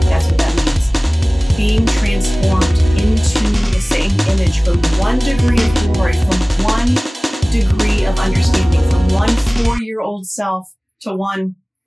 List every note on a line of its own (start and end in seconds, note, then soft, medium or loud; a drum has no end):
0.00 0.31 D#2 medium
0.00 kick loud
0.00 ride medium
0.20 ride medium
0.30 0.56 G#1 loud
0.30 kick loud
0.39 snare loud
0.39 ride medium
0.48 snare soft
0.58 0.93 D#1 medium
0.58 snare loud
0.58 ride medium
0.67 snare loud
0.67 ride medium
0.76 kick loud
0.76 ride medium
0.94 1.05 D#1 medium
0.94 snare loud
0.94 ride medium
1.04 1.42 D#2 medium
1.04 snare soft
1.13 ride medium
1.22 kick loud
1.22 ride medium
1.41 1.49 D#1 medium
1.41 ride medium
1.50 1.76 G#1 loud
1.50 2.78 B3 loud
1.50 2.78 D#4 medium
1.50 2.78 F#4 medium
1.50 2.78 B4 loud
1.50 kick loud
1.50 ride medium
1.69 ride medium
1.78 2.04 G#1 loud
1.78 kick loud
1.87 snare loud
1.87 ride medium
1.97 snare medium
2.06 2.41 D#1 medium
2.06 ride medium
2.24 ride medium
2.34 ride soft
2.43 3.28 D#2 medium
2.43 ride medium
2.52 kick loud
2.61 snare loud
2.61 ride medium
2.71 kick loud
2.80 kick loud
2.80 ride medium
2.99 kick loud
2.99 ride medium
3.17 ride medium
3.26 3.52 G#1 loud
3.26 kick loud
3.36 snare loud
3.36 ride medium
3.45 snare soft
3.54 4.11 D#1 medium
3.54 snare soft
3.54 ride medium
3.63 snare soft
3.73 kick loud
3.73 ride medium
3.91 snare loud
3.91 ride medium
4.01 snare soft
4.10 4.26 G#2 medium
4.10 ride medium
4.19 snare loud
4.19 ride medium
4.28 4.45 B1 medium
4.28 snare soft
4.38 ride medium
4.46 4.73 G#1 loud
4.46 5.74 B3 loud
4.46 5.74 D#4 medium
4.46 5.74 F#4 medium
4.46 5.74 B4 loud
4.46 kick loud
4.46 ride medium
4.65 ride medium
4.74 5.01 G#1 loud
4.74 kick loud
4.84 snare loud
4.84 ride medium
4.93 snare medium
5.02 5.38 D#1 medium
5.02 ride medium
5.21 ride medium
5.30 ride soft
5.39 6.24 D#2 loud
5.39 ride medium
5.48 kick loud
5.58 snare loud
5.58 ride medium
5.67 kick loud
5.76 snare loud
5.76 ride medium
5.94 kick loud
5.94 ride medium
6.13 ride medium
6.22 6.49 G#1 loud
6.22 kick loud
6.32 snare loud
6.32 ride medium
6.41 snare soft
6.50 6.89 D#1 medium
6.50 snare soft
6.50 ride medium
6.59 snare soft
6.68 snare loud
6.68 ride medium
6.78 snare soft
6.87 6.96 G#2 medium
6.87 ride medium
6.96 snare loud
6.96 ride medium
7.05 snare soft
7.15 ride medium
7.24 snare loud
7.24 ride medium
7.33 snare soft
7.42 7.69 G#1 loud
7.42 8.70 B3 loud
7.42 8.70 C#4 medium
7.42 8.70 F#4 medium
7.42 8.70 A#4 loud
7.42 kick loud
7.42 ride medium
7.61 ride medium
7.70 7.97 G#1 loud
7.70 kick loud
7.79 snare loud
7.79 ride medium
7.89 snare soft
7.98 8.34 D#1 medium
7.98 ride medium
8.17 ride medium
8.26 ride soft
8.35 9.20 D#2 medium
8.35 ride medium
8.45 kick loud
8.54 snare loud
8.54 ride medium
8.63 kick loud
8.72 kick loud
8.72 ride medium
8.91 kick loud
8.91 ride medium
9.09 ride medium
9.19 9.45 G#1 loud
9.19 kick loud
9.28 snare loud
9.28 ride medium
9.37 snare soft
9.46 9.79 D#1 medium
9.46 snare soft
9.46 ride medium
9.56 snare soft
9.65 kick loud
9.65 ride medium